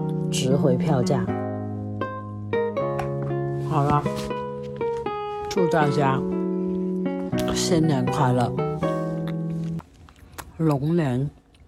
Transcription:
Already playing: D#3 F#3 C#4 A#4
0.51 F3
1.03 F#3
1.27 G#2 G#3 C4 F#4
2.01 C5
2.53 G#3 A#4
2.77 C#3 G#3 C#5
2.81 C#4 F4
3.30 F4
4.05 G#3 B4
4.30 B4
4.81 A#4
5.06 G#4
5.57 A#4
5.80 F#3 C#4 E4 A4
6.32 E4
7.06 C#4
7.32 B2 F#3 D#4 F#4
7.83 F#4
8.07 C3 B4
8.57 D#3 A4
8.81 E3 G#3 D#4 F#4 C#5

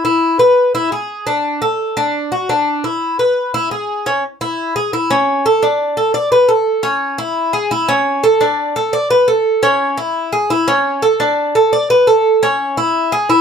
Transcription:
0.05 E4
0.39 B4
0.75 E4
0.92 G#4
1.27 D4
1.62 A4
1.97 D4
2.32 F#4
2.49 D4
2.84 E4
3.19 B4
3.54 E4
3.71 G#4
4.06 C#4
4.41 E4
4.76 G#4
4.93 E4
5.10 C#4
5.46 A4
5.63 D4
5.97 A4
6.14 D5
6.32 B4
6.49 A4
6.83 C#4
7.18 E4
7.53 G#4
7.71 E4
7.89 C#4
8.23 A4
8.41 D4
8.76 A4
8.93 D5
9.10 B4
9.28 A4
9.63 C#4
9.97 E4
10.33 G#4
10.50 E4
10.68 C#4
11.02 A4
11.20 D4
11.55 A4
11.73 D5
11.90 B4
12.07 A4
12.43 C#4
12.77 E4
13.12 G#4
13.30 E4

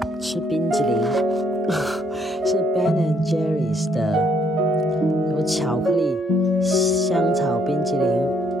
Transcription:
Already playing: G#3 B3 F#4 D#5
0.70 G#4 F5
1.14 F#4 C#5
2.42 F#4 D#5
2.79 D#5
2.85 D#3 E3 G#3 G#4 E5
4.13 A#4 F#5
4.57 F#4 D#5
5.01 E3 G#3 D#4
5.85 F4 C#5
6.29 F#3 A#3 F4
6.71 F#4 D#5
7.14 G#4 F5
8.00 F4 C#5

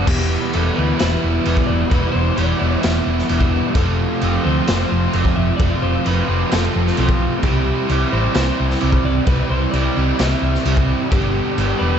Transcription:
0.06 E1 E2 B2 E3 G3 B3 E4 G4, kick, crash
0.52 E1 E3 G3 B3 E4 A4, crash
0.75 D2 B2 E3 G3 B3 E4 B4
0.79 E2
0.98 E1 E2 B2 E3 G3 B3 E4 B4, snare, crash
1.22 E1 G3 B3 E4
1.44 E1 E3 G3 B3 E4, crash
1.57 kick
1.67 E1 D5
1.90 E1 E2 B2 E3 G3 B3 E4 B4, kick, crash
2.12 E1 C5
2.36 E1 E3 G3 B3 E4 D5, crash
2.59 E1 B2 E3 G3 B3 E4
2.63 E2
2.82 E1 E2 B2 E3 G3 B3 E4 E5, snare, crash
3.05 E1 G3 B3 E4
3.19 snare
3.28 E1 E3 G3 B3 E4, crash
3.41 kick
3.74 F1 F2 C3 F3 A3 C4 F4 A4, kick, crash
4.21 F1 F3 A3 C4 F4, crash
4.44 D2 F2 C3 F3 A3 C4 F4 C5
4.66 F1 F2 C3 F3 A3 C4 F4 C5, snare, crash
4.89 F1 A3 C4 F4
5.12 F1 F3 A3 C4 F4, crash
5.25 kick
5.36 F1 E5
5.57 F1 F2 C3 F3 A3 C4 D5, kick, crash
5.61 C3 F3 F4
5.82 F1 C5
6.04 F1 F3 A3 C4 F4 B4, crash
6.27 F1 F2 C3 F3 A3 C4 F4
6.49 F1 F2 C3 F3 A3 C4 F4 A4, snare, crash
6.54 F3
6.73 F1 A3 C4 F4
6.87 snare
6.95 B1 F3 A3 C4 F4, crash
7.09 kick
7.42 C2 C3 E3 G3 C4 E4 G4, kick, crash
7.87 C2 C3 E3 G3 C4 E4, crash
8.11 A1 C3 G3 C4 E4 C5
8.34 C2 C3 E3 G3 C4 E4 C5, snare, crash
8.57 C2 G3 C4 E4
8.71 snare
8.81 C2 C3 E3 G3 C4 E4, crash
8.92 kick
9.04 C2 D5
9.26 C2 C3 E3 G3 C4 E4 B4, kick, crash
9.50 C2 C5
9.71 C2 C3 E3 G3 C4 D5, crash
9.75 E4
9.96 C2 C3 G3 C4 E4
10.19 C2 C3 E3 G3 C4 E4 E5, snare, crash
10.42 C2 G3 C4 E4
10.55 snare
10.64 C2 C3 E3 G3 C4 E4, crash
10.77 kick
11.10 G1 G2 D3 G3 B3 D4 G4, kick, crash
11.14 G4
11.57 G1 D3 G3 B3 D4 G4, crash
11.79 E1 G2 D3 G3 B3 D4 B4

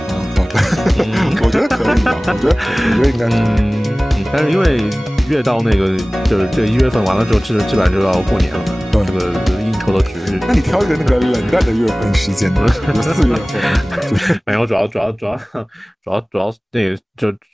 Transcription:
Already playing: A#3 D#4 F#4 A#4 C#5 D#5 F#5 D#6
0.09 A#1, open hi-hat
0.24 A#1, closed hi-hat
0.36 D#2 F#4 A#4 C#5 D#5, kick, closed hi-hat
0.50 finger snap, closed hi-hat
0.63 A#1, open hi-hat
0.76 A#1 A#3 D#4 F#4 C#5, muted clean electric guitar stroke, closed hi-hat
0.90 D#2, muted clean electric guitar stroke, kick, snare, closed hi-hat
1.05 closed hi-hat
1.16 A#1, muted clean electric guitar stroke, open hi-hat
1.31 A#1, closed hi-hat
1.43 D#2 F#4 G#4 B4 D#5 B5, kick, closed hi-hat
1.58 closed hi-hat
1.70 A#1, open hi-hat
1.84 G#3 D#4 F#4 B4, closed hi-hat
1.97 D#2, kick, snare, closed hi-hat
2.11 G#3 D#4 F#4 G#4 B4 D#5, closed hi-hat
2.24 A#1, open hi-hat
2.38 A#1, closed hi-hat
2.50 D#2 F#4 G#4 B4 D#5, kick, closed hi-hat
2.64 G#3 D#4 F#4 B4, finger snap, closed hi-hat
2.77 A#1, open hi-hat
2.91 A#1, muted clean electric guitar stroke, closed hi-hat
3.04 D#2, muted clean electric guitar stroke, kick, snare, closed hi-hat
3.19 closed hi-hat
3.30 A#1 G#3 C#4 F4 B4, muted clean electric guitar stroke, open hi-hat
3.45 A#1, closed hi-hat
3.57 C#2 F4 G#4 B4 C#5 F5 C#6, kick, closed hi-hat
3.72 snare, closed hi-hat
3.84 C#3, open hi-hat
3.98 G#3 C#4 F4 B4, kick, closed hi-hat
4.11 C#2, kick, snare, closed hi-hat
4.24 G#3 C#4 F4 G#4 B4 D#5, closed hi-hat
4.38 C#3, finger snap, open hi-hat
4.53 C#3, closed hi-hat
4.65 C#2 F4 G#4 B4 D#5, kick, closed hi-hat
4.79 finger snap, closed hi-hat
4.92 C#3, open hi-hat
5.06 C#3, muted clean electric guitar stroke, closed hi-hat
5.18 C#2, muted clean electric guitar stroke, kick, snare, closed hi-hat
5.33 closed hi-hat
5.45 C#3, muted clean electric guitar stroke, open hi-hat
5.60 C#3, closed hi-hat
5.71 D#2 D#4 F#4 A#4 C#5 F#5 D#6, kick, closed hi-hat
5.87 closed hi-hat
5.99 A#1, open hi-hat, high conga
6.13 A#3 D#4 F#4 C#5, closed hi-hat
6.25 D#2, kick, snare, closed hi-hat
6.39 A#3 D#4 F#4 A#4 C#5 D#5, closed hi-hat
6.52 A#1, open hi-hat, high conga, low conga
6.67 A#1, closed hi-hat
6.79 D#2 D#4 F#4 A#4 D#5, kick, closed hi-hat
6.92 A#3 D#4 F#4 C#5, finger snap, closed hi-hat, high conga
7.06 A#1, open hi-hat
7.20 A#1, muted clean electric guitar stroke, closed hi-hat
7.32 D#2, muted clean electric guitar stroke, kick, snare, closed hi-hat, high conga
7.47 closed hi-hat
7.58 A#1 A#3 D#4 F#4 C#5, muted clean electric guitar stroke, open hi-hat
7.74 A#1, closed hi-hat, high conga
7.85 D#2 D#4 F#4 A#4 C#5, kick, closed hi-hat
8.01 snare, closed hi-hat
8.13 A#1, open hi-hat, high conga
8.27 A#3 D#4 F#4 C#5, kick, closed hi-hat
8.40 D#2, kick, snare, closed hi-hat
8.53 A#3 D#4 F#4 A#4 C#5, closed hi-hat
8.67 A#1, open hi-hat, high conga, low conga
8.81 A#1, closed hi-hat
8.93 D#2 D#4 F#4 A#4 D#5, kick, closed hi-hat
9.08 finger snap, closed hi-hat, high conga
9.20 A#1 C#5, open hi-hat
9.33 A#1 A#3 D#4 F#4 C#5, muted clean electric guitar stroke, closed hi-hat
9.46 D#2 D#5, muted clean electric guitar stroke, kick, snare, closed hi-hat, high conga
9.61 closed hi-hat
9.73 A#1 A#5, muted clean electric guitar stroke, open hi-hat
9.88 A#1, closed hi-hat, high conga
10.00 D#2 D#4 F#4 G#4 B4, kick, closed hi-hat
10.14 closed hi-hat
10.27 A#1, open hi-hat, high conga
10.41 G#3 D#4 F#4 B4, closed hi-hat
10.54 D#2, kick, snare, closed hi-hat
10.67 G#3 D#4 F#4 G#4 B4, closed hi-hat
10.80 A#1, open hi-hat, high conga, low conga
10.95 A#1, closed hi-hat
11.07 D#2 D#4 F#4 G#4 A#4, kick, closed hi-hat
11.21 G#3 B3 D#4 F#4, finger snap, closed hi-hat, high conga
11.34 A#1, open hi-hat
11.48 A#1, muted clean electric guitar stroke, closed hi-hat
11.61 D#2, muted clean electric guitar stroke, kick, snare, closed hi-hat, high conga
11.75 closed hi-hat
11.87 A#1 G#3 C#4 F4 B4, muted clean electric guitar stroke, open hi-hat
12.02 A#1, closed hi-hat, high conga
12.14 C#2 B3 C#4 F4 G#4 B4 F5 C#6, kick, closed hi-hat
12.29 snare, closed hi-hat
12.41 C#3, open hi-hat, high conga
12.55 G#3 C#4 F4 B4, kick, closed hi-hat
12.68 C#2, kick, snare, closed hi-hat
12.82 G#3 B3 C#4 F4 G#4 A#4, closed hi-hat
12.95 C#3 G#5, open hi-hat, high conga, low conga
13.09 C#3, closed hi-hat
13.21 C#2 C#4 F4 G#4 B4 A#5, kick, closed hi-hat
13.36 finger snap, closed hi-hat, high conga
13.49 C#3 F5, open hi-hat
13.62 C#3 G#3 C#4 F4 B4, muted clean electric guitar stroke, closed hi-hat
13.75 C#2 F5, muted clean electric guitar stroke, kick, snare, closed hi-hat, high conga
13.90 closed hi-hat
14.02 C#3 C#5, muted clean electric guitar stroke, open hi-hat

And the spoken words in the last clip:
嗯，好的，我觉得可以吧？我觉得可以，我觉得应该可以。嗯，但是因为越到那个就是这一月份完了之后，基基本上就要过年了嘛。这个应酬的局势，那你挑一个那个冷淡的月份时间， 比如四月份。没有，主要主要主要主要主要那就